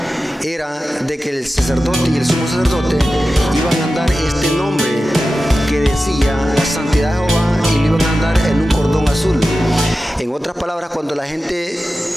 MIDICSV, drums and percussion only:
0, 0, Header, 1, 2, 480
1, 0, Start_track
1, 0, Key_signature, 1, "minor"
1, 0, Tempo, 713436
1, 1066, Time_signature, 4, 2, 24, 8
1, 6692, End_track
2, 0, Start_track
2, 0, Title_t, "Drums"
2, 1064, Note_on_c, 9, 36, 76
2, 1064, Note_on_c, 9, 42, 59
2, 1131, Note_off_c, 9, 36, 0
2, 1131, Note_off_c, 9, 42, 0
2, 1303, Note_on_c, 9, 42, 49
2, 1370, Note_off_c, 9, 42, 0
2, 1541, Note_on_c, 9, 42, 61
2, 1546, Note_on_c, 9, 38, 89
2, 1609, Note_off_c, 9, 42, 0
2, 1613, Note_off_c, 9, 38, 0
2, 1783, Note_on_c, 9, 36, 64
2, 1786, Note_on_c, 9, 42, 56
2, 1851, Note_off_c, 9, 36, 0
2, 1854, Note_off_c, 9, 42, 0
2, 2023, Note_on_c, 9, 36, 93
2, 2023, Note_on_c, 9, 42, 68
2, 2090, Note_off_c, 9, 36, 0
2, 2091, Note_off_c, 9, 42, 0
2, 2260, Note_on_c, 9, 42, 53
2, 2262, Note_on_c, 9, 36, 60
2, 2327, Note_off_c, 9, 42, 0
2, 2330, Note_off_c, 9, 36, 0
2, 2382, Note_on_c, 9, 38, 24
2, 2450, Note_off_c, 9, 38, 0
2, 2497, Note_on_c, 9, 42, 70
2, 2502, Note_on_c, 9, 38, 84
2, 2565, Note_off_c, 9, 42, 0
2, 2569, Note_off_c, 9, 38, 0
2, 2743, Note_on_c, 9, 36, 89
2, 2744, Note_on_c, 9, 42, 55
2, 2810, Note_off_c, 9, 36, 0
2, 2812, Note_off_c, 9, 42, 0
2, 2982, Note_on_c, 9, 42, 60
2, 3050, Note_off_c, 9, 42, 0
2, 3220, Note_on_c, 9, 42, 52
2, 3288, Note_off_c, 9, 42, 0
2, 3463, Note_on_c, 9, 42, 69
2, 3468, Note_on_c, 9, 38, 88
2, 3530, Note_off_c, 9, 42, 0
2, 3535, Note_off_c, 9, 38, 0
2, 3703, Note_on_c, 9, 36, 68
2, 3703, Note_on_c, 9, 42, 48
2, 3770, Note_off_c, 9, 36, 0
2, 3770, Note_off_c, 9, 42, 0
2, 3942, Note_on_c, 9, 36, 90
2, 3945, Note_on_c, 9, 42, 64
2, 4010, Note_off_c, 9, 36, 0
2, 4013, Note_off_c, 9, 42, 0
2, 4182, Note_on_c, 9, 36, 63
2, 4182, Note_on_c, 9, 42, 47
2, 4249, Note_off_c, 9, 36, 0
2, 4250, Note_off_c, 9, 42, 0
2, 4421, Note_on_c, 9, 42, 61
2, 4425, Note_on_c, 9, 38, 88
2, 4488, Note_off_c, 9, 42, 0
2, 4492, Note_off_c, 9, 38, 0
2, 4661, Note_on_c, 9, 36, 89
2, 4663, Note_on_c, 9, 42, 51
2, 4729, Note_off_c, 9, 36, 0
2, 4730, Note_off_c, 9, 42, 0
2, 4905, Note_on_c, 9, 42, 61
2, 4972, Note_off_c, 9, 42, 0
2, 5142, Note_on_c, 9, 42, 47
2, 5210, Note_off_c, 9, 42, 0
2, 5383, Note_on_c, 9, 42, 66
2, 5388, Note_on_c, 9, 38, 87
2, 5450, Note_off_c, 9, 42, 0
2, 5455, Note_off_c, 9, 38, 0
2, 5621, Note_on_c, 9, 36, 63
2, 5622, Note_on_c, 9, 42, 49
2, 5689, Note_off_c, 9, 36, 0
2, 5689, Note_off_c, 9, 42, 0
2, 5858, Note_on_c, 9, 42, 70
2, 5860, Note_on_c, 9, 36, 89
2, 5925, Note_off_c, 9, 42, 0
2, 5927, Note_off_c, 9, 36, 0
2, 6100, Note_on_c, 9, 36, 66
2, 6101, Note_on_c, 9, 42, 55
2, 6167, Note_off_c, 9, 36, 0
2, 6168, Note_off_c, 9, 42, 0
2, 6339, Note_on_c, 9, 42, 67
2, 6343, Note_on_c, 9, 38, 90
2, 6406, Note_off_c, 9, 42, 0
2, 6411, Note_off_c, 9, 38, 0
2, 6582, Note_on_c, 9, 42, 61
2, 6649, Note_off_c, 9, 42, 0
2, 6692, End_track
0, 0, End_of_file